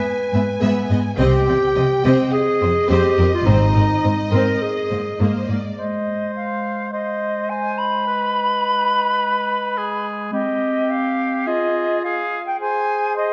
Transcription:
Already playing: B4 G#5
0.33 G#2 B3 E5
0.61 G#2 B3 E5
0.90 G#2 B3 D#5
1.18 C2 C3 C4 G4 D#5 G5
1.48 C3 C4 D5
1.76 C3 C4 D#5
2.05 C3 C4 G4 D#5
2.32 G#4 D#5
2.61 F2 C4 C5
2.89 F2 C4 G4 C5
3.18 F2 C4 A#4
3.34 F4
3.46 G#1 G#2 C4 D#4 C5
3.74 G#2 C4 A#4
4.03 G#2 C4 C5
4.32 G#2 C4 A#4 C5
4.62 G#4
4.89 G#2 A#3 C5
5.20 G#2 A#3 C5
5.48 G#2 A#3 D5
5.78 G#3 C5 D#5
6.35 F5
6.92 C5 D#5
7.49 C5 G#5
7.77 B5
8.07 B4
9.78 G#4
10.32 C4 G4 D#5
10.90 F5
11.47 F4 G#4 D#5
12.03 G#4 F5
12.46 G5
12.60 G#4 C5 G#5
13.16 C5 D#5

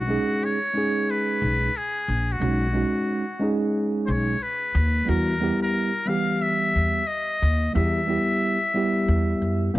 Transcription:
Already playing: B1 F#4
0.07 G#3 C#4 D#4 G#4
0.44 C#5
0.74 G#3 C#4 D#4 G#4
1.11 B4
1.42 B1
1.77 G#4
2.08 A#1
2.32 F#4
2.40 B1 G#3 C#4 D#4 F#4
2.73 G#3 C#4 D#4 F#4
3.39 G#3 C#4 D#4 G#4
4.06 B1 C5 C#5
4.43 B4
4.75 D#2
5.05 E2 G3 B3 E4
5.09 F#4 A#4
5.40 G3 B3 E4 G4
5.62 A#4
6.06 E3 G3 B3 G4 F5
6.42 E5
6.75 E2
7.07 D#5
7.42 D#2
7.73 E2 G3 B3 E4 G4 E5
8.07 G3 B3 E4 G4
8.74 G3 B3 E4 G4
9.08 E2
9.42 F#2
9.74 B1 A#3 C#4

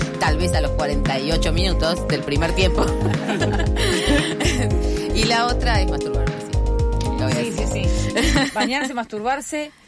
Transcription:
Already playing: G#3 C4 F4 C5
0.01 snare, closed hi-hat
0.14 snare, closed hi-hat
0.27 F1, kick, closed hi-hat
0.40 F2, closed hi-hat
0.53 kick, closed hi-hat
0.67 F1, closed hi-hat
0.79 snare, closed hi-hat
0.93 D#1, closed hi-hat
1.05 snare, closed hi-hat
1.19 closed hi-hat
1.32 F1, closed hi-hat
1.45 F1, closed hi-hat
1.58 G#3 C4 D#4 G#4 C5, kick, closed hi-hat
1.70 G#1, closed hi-hat
1.84 closed hi-hat
1.97 G#1, closed hi-hat
2.10 snare, closed hi-hat
2.23 closed hi-hat
2.36 G#1 A#4, kick, closed hi-hat
2.49 G#1, closed hi-hat
2.62 kick, closed hi-hat
2.75 G#1, closed hi-hat
2.88 G#3 C4 D#4 G#4, kick, closed hi-hat
3.01 G#2, closed hi-hat
3.14 snare, closed hi-hat
3.27 closed hi-hat
3.40 G#1 G#4, closed hi-hat
3.53 G#1, closed hi-hat
3.66 G#3 C4 D#4 F4, kick, closed hi-hat
3.79 G#1, closed hi-hat
3.92 closed hi-hat
4.06 G#1, closed hi-hat
4.18 snare, closed hi-hat
4.31 snare, closed hi-hat
4.44 G#1, kick, closed hi-hat
4.57 G#2, closed hi-hat
4.70 G#3 C4 D#4 F4, kick, closed hi-hat
4.84 G#1, closed hi-hat
4.97 snare, closed hi-hat
5.10 D#1, closed hi-hat
5.23 snare, closed hi-hat
5.36 closed hi-hat
5.49 G#1, closed hi-hat
5.62 G#1, closed hi-hat
5.75 G#3 C4 D#4 G#4, kick, closed hi-hat
5.88 G#1, closed hi-hat
6.01 closed hi-hat
6.14 G#1, closed hi-hat
6.27 snare, closed hi-hat
6.40 closed hi-hat
6.53 G#1 A#4, kick, closed hi-hat
6.66 G#1, closed hi-hat
6.79 kick, closed hi-hat
6.92 G#1, closed hi-hat
7.05 G#3 C4 D#4 G#4, kick, closed hi-hat
7.19 G#2, closed hi-hat
7.32 snare, closed hi-hat
7.45 closed hi-hat
7.58 G#1 C5, closed hi-hat
7.71 G#1, closed hi-hat
7.84 G#3 C4 D#4 F4, kick, closed hi-hat
7.97 G#1, closed hi-hat
8.10 closed hi-hat
8.23 G#1, closed hi-hat
8.36 snare, closed hi-hat

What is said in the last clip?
tal vez a los 48 minutos del primer tiempo. y la otra es masturbarme, sí. A Sí, sí, sí. Bañarse, masturbarse